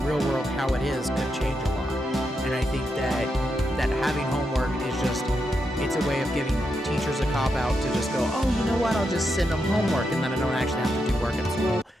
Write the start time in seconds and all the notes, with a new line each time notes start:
Already playing: B3 C4 D4 E4 F#4 B4 D5 B5
0.20 B1 D4, snare, closed hi-hat
0.32 D4
0.44 B1, closed hi-hat
0.57 B3
0.69 C2 C4 E4 G4 C5 E5 C6, kick, closed hi-hat
0.81 C2
0.93 B3, closed hi-hat
1.05 C2 C4 E4 G4
1.17 C2 D4, snare, closed hi-hat
1.41 C3 D4, kick, closed hi-hat
1.65 E4, kick, closed hi-hat, mid tom
1.78 C2 D4
1.90 C2 C4 E4 G4, closed hi-hat
2.14 C2 D4, snare, closed hi-hat
2.26 D4
2.38 C2, closed hi-hat
2.50 C4
2.62 C2 C4 E4 G4, kick, closed hi-hat
2.74 C2
2.86 B3, closed hi-hat
2.98 C2 C4 E4 G4
3.11 C2 D4, snare, closed hi-hat
3.35 C3 D4, kick, closed hi-hat
3.59 E4, kick, closed hi-hat, mid tom
3.71 C2 D4
3.83 C2 C4 E4 G4, kick, closed hi-hat
4.07 C2 D4, snare, closed hi-hat
4.19 D4
4.31 C2, closed hi-hat
4.44 C4
4.56 B1 B3 D4 F#4 B4 D5 B5, kick, closed hi-hat, riser
4.68 B1
4.80 B3, closed hi-hat
4.92 B1 B3 C4 D4 F#4
5.04 B1 D4, snare, closed hi-hat
5.28 B2 D4, kick, closed hi-hat
5.52 E4, kick, closed hi-hat, mid tom
5.65 B1 D4
5.77 B1 B3 D4 E4, closed hi-hat
6.01 B1 D4, snare, closed hi-hat
6.13 D4
6.25 B1, closed hi-hat
6.37 B3
6.49 D2 A3 D4 F#4 A4 A5, kick, closed hi-hat
6.61 D2
6.73 B3, closed hi-hat
6.86 D2 A3 C4 D4 A4
6.98 D2 D4, snare, closed hi-hat
7.22 D3 D4, kick, closed hi-hat
7.34 mid tom
7.46 E4, kick, closed hi-hat, mid tom
7.58 D2 D4
7.70 D2 A3 D4 E4, kick, closed hi-hat
7.94 D2 D4, snare, closed hi-hat
8.07 D4
8.19 D2, closed hi-hat
8.31 B3
8.43 E2 G3 B3 E4 G4 B4 E5 B5, kick, crash, impact
8.67 E2 B3, closed hi-hat, cowbell
8.79 C4
8.91 E2 D4, snare, closed hi-hat
9.15 E2 D4, closed hi-hat
9.28 E2
9.39 E2 E4, kick, closed hi-hat
9.52 D4, mid tom
9.64 E2 G3 B3 E4 G4, closed hi-hat
9.76 mid tom
9.88 E2 D4, snare, closed hi-hat
10.00 D4
10.12 E3, closed hi-hat
10.24 B3
10.36 D2 A3 D4 F#4 A4 D5 A5, closed hi-hat
10.60 D2 B3, closed hi-hat, cowbell
10.73 C4
10.85 D2 D4, snare, closed hi-hat
11.09 D2 D4, kick, closed hi-hat
11.21 D2
11.33 D2 E4, closed hi-hat
11.45 D4, mid tom
11.57 D2 A3 D4 E4 F#4 A4, closed hi-hat
11.69 mid tom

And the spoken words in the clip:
real world, how it is, could change a lot. And I think that that having homework is just it's a way of giving teachers a cop out to just go, oh, you know what? I'll just send them homework, and then I don't actually have to do work at school.